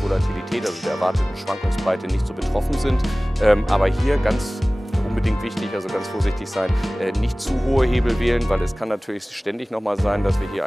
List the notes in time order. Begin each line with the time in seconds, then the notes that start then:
Already playing: G1 G2 G3 A#3 F4 A4
0.19 F4 A4 C5, kick, closed hi-hat
0.52 G4 A#4 D5, snare, closed hi-hat
0.82 G2 G3 A#3 F4 G4 A4 A#4 D5, closed hi-hat
1.15 F4 A4 C5, kick, closed hi-hat
1.46 F4 G4 A#4, closed hi-hat
1.63 G2 G3 A#3 F4 A4, kick
1.78 snare, closed hi-hat
2.09 A#1, closed hi-hat
2.40 D#1 D#3 A#3 C#4 F4 F#4, closed hi-hat
2.72 D#3 A#3 C#4 F4 F#4 G#4 C5, closed hi-hat
2.90 kick, snare
3.03 F#4 A#4 C#5, snare, closed hi-hat
3.36 F#4 A#4 C#5, closed hi-hat
3.67 G#1 G#2 G#3 B3 F4 F#4 G#4 A#4 C5, closed hi-hat
3.97 F#1 F#4 G#4 B4, kick, closed hi-hat
4.16 G#2 G#3 B3 F#4 A#4
4.31 snare, closed hi-hat
4.62 kick, closed hi-hat
4.93 G1 G2 G3 A#3 F4 A4, kick, closed hi-hat
5.24 F4 A4 C5, kick, closed hi-hat
5.57 G4 A#4 D5, snare, closed hi-hat
5.88 G2 G3 A#3 F4 G4 A4 A#4 D5, closed hi-hat
6.20 F4 A4 C5, kick, closed hi-hat
6.51 F4 G4 A#4, closed hi-hat
6.68 G2 G3 A#3 F4 A4, kick
6.83 snare, closed hi-hat
7.15 A#1, closed hi-hat
7.45 D#1 D#3 A#3 C#4 F4 F#4, closed hi-hat
7.77 D#3 A#3 C#4 F4 F#4 G#4 C5, kick, closed hi-hat
7.95 kick, snare
8.09 F#4 A#4 C#5, snare, closed hi-hat
8.27 closed hi-hat
8.41 F#4 A#4 C#5, closed hi-hat
9.98 G1 G2 G3 A#3 F4 A4, kick, closed hi-hat
10.29 F4 A4 C5, kick, closed hi-hat